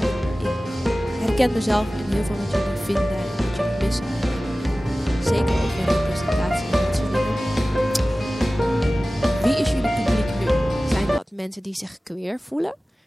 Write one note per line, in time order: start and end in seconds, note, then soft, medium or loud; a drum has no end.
0.00 0.20 G2 medium
0.00 0.28 D#3 medium
0.00 0.23 F3 medium
0.00 0.24 A#3 medium
0.00 0.02 D#4 medium
0.00 0.28 D#4 medium
0.00 0.22 D#4 medium
0.00 0.02 F4 medium
0.00 0.22 F4 medium
0.00 0.03 G4 medium
0.00 0.22 G4 medium
0.00 0.25 A#4 medium
0.00 0.44 C5 medium
0.00 kick loud
0.00 snare loud
0.00 closed hi-hat medium
0.05 0.21 G4 medium
0.22 0.43 F2 medium
0.22 0.59 F2 loud
0.22 0.43 F3 soft
0.22 0.44 G#3 soft
0.22 0.62 C4 medium
0.22 0.44 C4 medium
0.22 0.62 F4 medium
0.22 0.44 G#4 soft
0.22 0.62 G#4 medium
0.22 kick loud
0.22 open hi-hat medium
0.44 0.65 F2 medium
0.44 0.66 C3 medium
0.44 0.66 F3 medium
0.44 0.65 G#3 medium
0.44 0.64 C4 medium
0.44 0.63 G#4 medium
0.44 0.84 C5 loud
0.44 closed hi-hat medium
0.64 0.84 F3 soft
0.64 0.85 G#3 medium
0.64 0.84 C4 medium
0.64 0.87 C4 soft
0.64 0.85 F4 medium
0.64 0.86 G#4 medium
0.64 0.85 A#4 medium
0.64 open hi-hat medium
0.75 1.66 F1 medium
0.85 1.07 F3 medium
0.85 1.08 G#3 medium
0.85 1.06 C4 medium
0.85 1.06 F4 medium
0.85 1.27 G#4 medium
0.85 1.06 G#4 loud
0.85 1.29 A#4 medium
0.85 kick loud
0.85 snare loud
0.85 closed hi-hat medium
1.06 1.28 F3 soft
1.06 1.28 G#3 soft
1.06 1.29 C4 soft
1.06 1.27 C4 medium
1.06 1.27 F4 medium
1.06 1.28 G#4 soft
1.06 1.27 A#4 medium
1.06 open hi-hat medium
1.28 1.49 F2 medium
1.28 1.50 C3 medium
1.28 1.50 F3 medium
1.28 1.50 G#3 medium
1.28 1.48 C4 medium
1.28 1.50 C4 medium
1.28 1.48 F4 medium
1.28 1.88 G#4 medium
1.28 1.48 G#4 medium
1.28 kick loud
1.28 closed hi-hat medium
1.49 1.71 G#3 soft
1.49 1.69 C4 medium
1.49 1.71 C4 medium
1.49 1.69 F4 medium
1.49 1.70 G#4 medium
1.49 1.69 G#4 medium
1.49 open hi-hat medium
1.53 1.69 F3 soft
1.70 1.88 F1 medium
1.70 1.92 F3 medium
1.70 1.92 G#3 medium
1.70 1.90 C4 medium
1.70 1.91 C4 medium
1.70 1.90 F4 medium
1.70 1.90 G#4 medium
1.70 kick loud
1.70 snare loud
1.70 closed hi-hat medium
1.74 1.90 G#4 medium
1.91 2.10 G1 medium
1.91 2.12 F3 medium
1.91 2.13 G#3 medium
1.91 2.13 C4 medium
1.91 2.11 C4 medium
1.91 2.11 F4 medium
1.91 2.12 G#4 medium
1.91 open hi-hat medium
2.12 2.30 G1 loud
2.12 2.33 G2 medium
2.12 2.34 D3 medium
2.12 2.34 F3 medium
2.12 2.32 A#3 loud
2.12 2.33 A#3 medium
2.12 2.31 D4 loud
2.12 2.32 F4 loud
2.12 2.32 G4 loud
2.12 kick loud
2.12 closed hi-hat medium
2.33 2.54 F3 soft
2.33 2.53 A#3 medium
2.33 2.55 A#3 medium
2.33 2.54 D4 medium
2.33 2.53 F4 medium
2.33 2.53 A#4 medium
2.33 open hi-hat medium
2.44 3.35 G1 medium
2.53 2.75 D3 medium
2.53 2.76 F3 medium
2.53 2.74 A#3 medium
2.53 2.74 F4 medium
2.53 2.74 G4 loud
2.53 2.94 D5 loud
2.53 kick loud
2.53 snare loud
2.53 closed hi-hat medium
2.57 2.74 D4 medium
2.75 2.96 F3 soft
2.75 2.95 A#3 medium
2.75 2.97 A#3 medium
2.75 2.96 D4 medium
2.75 2.95 F4 medium
2.75 2.95 G4 medium
2.75 open hi-hat medium
2.95 3.17 G2 medium
2.95 3.18 D3 medium
2.95 3.18 F3 medium
2.95 3.16 A#3 medium
2.95 3.18 A#3 medium
2.95 3.16 D4 medium
2.95 3.16 F4 medium
2.95 3.16 G4 medium
2.95 3.55 D5 loud
2.95 kick loud
2.95 closed hi-hat medium
3.17 3.38 F3 soft
3.17 3.37 A#3 medium
3.17 3.39 A#3 medium
3.17 3.38 D4 medium
3.17 3.37 F4 medium
3.17 3.37 G4 medium
3.17 open hi-hat medium
3.38 3.57 A#1 medium
3.38 3.59 D3 medium
3.38 3.60 F3 medium
3.38 3.58 A#3 medium
3.38 3.60 A#3 medium
3.38 3.58 D4 medium
3.38 3.58 F4 medium
3.38 3.58 G4 loud
3.38 kick loud
3.38 snare loud
3.38 closed hi-hat medium
3.59 3.78 A#1 medium
3.59 3.80 F3 soft
3.59 3.79 A#3 medium
3.59 3.81 A#3 medium
3.59 3.80 D4 medium
3.59 3.79 F4 medium
3.59 3.79 A#4 medium
3.59 5.02 D5 loud
3.59 open hi-hat medium
3.80 3.99 A#1 loud
3.80 4.01 A#2 medium
3.80 4.02 D3 medium
3.80 4.02 F3 medium
3.80 4.00 C4 medium
3.80 4.02 C4 medium
3.80 4.00 D4 medium
3.80 4.00 A#4 medium
3.80 kick loud
3.80 closed hi-hat medium
4.01 4.22 F3 soft
4.01 4.21 C4 medium
4.01 4.23 C4 medium
4.01 4.22 D4 medium
4.01 4.21 D4 medium
4.01 4.21 A#4 medium
4.01 open hi-hat medium
4.12 4.65 A#1 medium
4.22 4.43 D3 medium
4.22 4.44 F3 medium
4.22 4.41 C4 loud
4.22 4.43 C4 medium
4.22 4.42 D4 loud
4.22 4.41 D4 medium
4.22 4.42 A#4 loud
4.22 kick loud
4.22 snare loud
4.22 closed hi-hat medium
4.33 4.64 D4 medium
4.43 4.64 F3 medium
4.43 4.62 C4 medium
4.43 4.65 C4 medium
4.43 4.64 D4 medium
4.43 4.62 D4 medium
4.43 4.62 G#4 loud
4.43 4.63 A#5 medium
4.43 open hi-hat medium
4.64 4.82 C2 loud
4.64 4.85 A#2 medium
4.64 4.86 D3 medium
4.64 4.86 F3 medium
4.64 4.83 C4 medium
4.64 4.86 C4 loud
4.64 4.83 D4 medium
4.64 4.84 D4 loud
4.64 4.83 G4 loud
4.64 5.03 G5 medium
4.64 kick loud
4.64 closed hi-hat medium
4.85 5.03 C2 medium
4.85 5.06 F3 soft
4.85 5.04 C4 medium
4.85 5.07 C4 medium
4.85 5.06 D4 medium
4.85 5.04 D4 medium
4.85 5.05 A#4 loud
4.85 open hi-hat medium
5.06 5.24 A#1 medium
5.06 5.27 D3 medium
5.06 5.28 F3 medium
5.06 5.25 C4 loud
5.06 5.28 C4 medium
5.06 5.25 D4 loud
5.06 5.26 D4 medium
5.06 5.25 C5 loud
5.06 5.45 F5 medium
5.06 kick loud
5.06 snare medium
5.26 5.45 A#1 loud
5.26 5.46 C4 medium
5.26 5.49 C4 medium
5.26 5.48 D4 medium
5.26 5.46 D4 medium
5.26 5.66 A#4 medium
5.26 5.47 A#4 medium
5.26 mid tom medium
5.31 5.49 F3 soft
5.38 floor tom medium
5.48 5.66 D#2 loud
5.48 5.69 D#3 medium
5.48 5.70 G3 medium
5.48 5.70 A#3 medium
5.48 5.68 F4 loud
5.48 6.52 G4 medium
5.48 kick loud
5.48 crash loud
5.69 5.90 G3 soft
5.69 5.91 A#3 medium
5.69 5.90 F4 medium
5.69 open hi-hat medium
5.69 tambourine medium
5.79 6.70 D#2 medium
5.88 6.11 D#3 medium
5.88 6.12 G3 medium
5.88 6.32 D5 loud
5.88 kick loud
5.88 snare loud
5.88 hi-hat pedal medium
5.88 ride medium
5.88 tambourine medium
5.92 6.12 A#3 medium
5.92 6.09 F4 medium
6.11 6.31 G3 soft
6.11 6.33 A#3 soft
6.11 6.22 D#4 medium
6.11 6.32 F4 medium
6.11 open hi-hat medium
6.11 tambourine medium
6.22 6.73 F4 medium
6.28 6.52 D#3 medium
6.28 6.99 F3 medium
6.28 6.52 D#5 medium
6.28 kick loud
6.28 hi-hat pedal medium
6.28 ride medium
6.32 6.53 G3 medium
6.32 6.53 A#3 medium
6.32 6.51 F4 medium
6.32 tambourine soft
6.51 6.74 A#3 medium
6.51 6.73 F4 medium
6.51 6.99 G4 medium
6.51 6.56 F5 loud
6.51 open hi-hat medium
6.51 tambourine soft
6.55 6.73 G3 soft
6.73 6.92 F2 loud
6.73 6.94 D#3 medium
6.73 6.95 G3 medium
6.73 6.95 A#3 medium
6.73 6.93 F4 loud
6.73 7.12 D5 loud
6.73 kick loud
6.73 snare loud
6.73 hi-hat pedal medium
6.73 ride medium
6.73 tambourine medium
6.93 7.30 G#1 loud
6.93 7.14 G#2 medium
6.93 7.15 G#3 medium
6.93 7.15 C4 medium
6.93 7.15 D#4 medium
6.93 kick loud
6.93 open hi-hat medium
6.93 tambourine medium
7.14 7.36 G#2 medium
7.14 7.36 D#3 medium
7.14 7.36 G#3 medium
7.14 7.37 C4 medium
7.14 7.34 D#4 medium
7.14 8.19 G#4 medium
7.14 7.74 C5 loud
7.14 hi-hat pedal medium
7.14 ride medium
7.36 7.57 G#3 soft
7.36 7.57 C4 medium
7.36 7.57 D#4 medium
7.36 open hi-hat medium
7.36 tambourine medium
7.46 8.37 G#1 loud
7.57 7.78 G#2 medium
7.57 7.78 D#3 medium
7.57 7.78 G#3 medium
7.57 7.78 C4 medium
7.57 7.76 D#4 medium
7.57 kick loud
7.57 snare loud
7.57 hi-hat pedal medium
7.57 ride medium
7.57 tambourine loud
7.75 7.99 C4 medium
7.75 7.98 D#4 medium
7.75 8.63 C5 loud
7.75 open hi-hat medium
7.75 tambourine medium
7.80 7.98 G#3 soft
7.98 8.19 D#3 medium
7.98 8.20 G#3 medium
7.98 8.20 C4 medium
7.98 8.18 D#4 medium
7.98 kick loud
7.98 hi-hat pedal medium
7.98 ride medium
7.98 tambourine soft
8.19 8.41 G#3 medium
8.19 8.41 C4 medium
8.19 8.40 D#4 medium
8.19 8.83 G#4 medium
8.19 open hi-hat medium
8.19 tambourine soft
8.40 8.59 G#1 medium
8.40 8.61 G#2 loud
8.40 8.62 D#3 medium
8.40 8.62 G#3 loud
8.40 8.62 C4 medium
8.40 8.61 D#4 loud
8.40 kick loud
8.40 snare loud
8.40 hi-hat pedal medium
8.40 ride medium
8.40 tambourine medium
8.59 8.79 A#1 medium
8.59 8.83 D#4 medium
8.59 8.99 A#4 medium
8.59 open hi-hat medium
8.59 tambourine medium
8.63 8.83 G#3 soft
8.63 8.83 C4 medium
8.82 9.00 G1 loud
8.82 9.03 G2 medium
8.82 9.04 D3 medium
8.82 9.04 F3 medium
8.82 9.04 A#3 medium
8.82 9.02 F4 loud
8.82 9.86 A#4 medium
8.82 kick loud
8.82 hi-hat pedal medium
8.82 ride medium
8.82 tambourine soft
9.03 9.25 F3 medium
9.03 9.25 A#3 medium
9.03 10.08 D4 medium
9.03 9.24 F4 medium
9.03 open hi-hat medium
9.03 tambourine medium
9.13 10.03 G1 medium
9.23 9.45 G2 medium
9.23 9.46 D3 medium
9.23 9.46 F3 medium
9.23 9.46 A#3 medium
9.23 9.45 D5 medium
9.23 kick loud
9.23 snare loud
9.23 hi-hat pedal medium
9.23 ride medium
9.23 tambourine loud
9.27 9.44 F4 medium
9.44 9.67 A#3 medium
9.44 9.66 F4 medium
9.44 9.83 D#5 loud
9.44 open hi-hat medium
9.44 tambourine medium
9.48 9.65 F3 soft
9.65 9.87 D3 medium
9.65 9.87 F3 medium
9.65 9.88 A#3 medium
9.65 9.86 F4 medium
9.65 kick loud
9.65 hi-hat pedal medium
9.65 ride medium
9.65 tambourine soft
9.84 10.08 F4 medium
9.84 10.50 A#4 medium
9.84 10.07 F5 loud
9.84 open hi-hat medium
9.84 tambourine soft
9.89 10.08 F3 soft
9.89 10.08 A#3 medium
10.06 10.26 A#1 medium
10.06 10.29 G2 medium
10.06 10.29 D3 medium
10.06 10.29 F3 medium
10.06 10.30 A#3 medium
10.06 10.54 D4 medium
10.06 10.27 F4 medium
10.06 10.50 D5 medium
10.06 kick loud
10.06 snare loud
10.06 hi-hat pedal medium
10.06 ride medium
10.06 tambourine medium
10.28 10.46 A#1 loud
10.28 10.51 A#3 medium
10.28 10.50 F4 medium
10.28 open hi-hat medium
10.28 tambourine medium
10.32 10.50 F3 soft
10.47 10.67 D2 loud
10.47 10.71 D3 medium
10.47 11.13 C5 loud
10.47 kick loud
10.47 hi-hat pedal medium
10.47 ride medium
10.51 10.71 F3 medium
10.51 10.72 C4 medium
10.51 10.71 D4 medium
10.51 10.69 G#4 medium
10.70 10.92 D4 medium
10.70 10.92 G#4 medium
10.70 open hi-hat medium
10.70 tambourine medium
10.74 10.91 C4 medium
10.81 11.18 D2 medium
10.91 11.12 D3 medium
10.91 11.12 F3 medium
10.91 11.13 C4 medium
10.91 11.13 D4 medium
10.91 11.11 G#4 loud
10.91 kick loud
10.91 snare loud
10.91 hi-hat pedal medium
10.91 ride medium
10.91 tambourine loud
11.09 11.18 G#4 medium
11.09 11.18 D5 loud
11.09 open hi-hat medium
11.09 tambourine medium
11.14 11.18 D4 medium